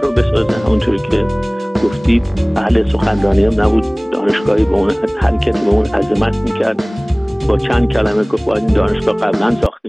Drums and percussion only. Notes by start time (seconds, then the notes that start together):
0.03 closed hi-hat, maracas
0.16 kick, closed hi-hat, maracas
0.35 closed hi-hat, high conga, maracas
0.49 snare, maracas
0.66 kick, closed hi-hat, maracas
0.80 closed hi-hat, low conga, maracas
0.98 closed hi-hat, high conga, maracas
1.10 closed hi-hat, maracas
1.29 closed hi-hat, maracas
1.43 closed hi-hat, maracas
1.60 closed hi-hat, maracas
1.75 snare, low conga, maracas
1.92 closed hi-hat, high conga, maracas
2.04 kick, closed hi-hat, low conga, maracas
2.24 closed hi-hat, maracas
2.37 closed hi-hat, high conga, maracas
2.55 closed hi-hat, maracas
2.69 kick, closed hi-hat, maracas
2.87 closed hi-hat, high conga, maracas
3.00 snare, maracas
3.18 closed hi-hat, maracas
3.32 kick, closed hi-hat, high conga, low conga, maracas
3.50 closed hi-hat, maracas
3.64 kick, closed hi-hat, maracas
3.82 closed hi-hat, maracas
3.96 closed hi-hat, maracas
4.14 closed hi-hat, maracas
4.28 snare, maracas
4.45 closed hi-hat, high conga, maracas
4.58 kick, closed hi-hat, low conga, maracas
4.76 closed hi-hat, maracas
4.89 closed hi-hat, high conga, maracas
5.07 closed hi-hat, maracas
5.21 kick, closed hi-hat, maracas
5.39 closed hi-hat, high conga, maracas
5.52 snare, maracas
5.70 kick, closed hi-hat, maracas
5.85 closed hi-hat, low conga, maracas
6.02 closed hi-hat, high conga, maracas
6.14 closed hi-hat, maracas
6.33 closed hi-hat, maracas
6.47 closed hi-hat, maracas
6.63 closed hi-hat, maracas
6.79 snare, maracas
6.96 closed hi-hat, high conga, maracas
7.08 kick, closed hi-hat, low conga, maracas
7.28 closed hi-hat, maracas
7.40 closed hi-hat, high conga, maracas
7.59 closed hi-hat, maracas
7.72 kick, closed hi-hat, maracas
7.91 closed hi-hat, high conga, maracas
8.05 snare, maracas
8.22 closed hi-hat, maracas
8.37 closed hi-hat, low conga, maracas
8.55 closed hi-hat, high conga, maracas
8.68 kick, closed hi-hat, maracas
8.87 closed hi-hat, maracas
9.00 closed hi-hat, maracas
9.18 closed hi-hat, maracas
9.32 snare, maracas
9.50 closed hi-hat, high conga, maracas
9.62 kick, closed hi-hat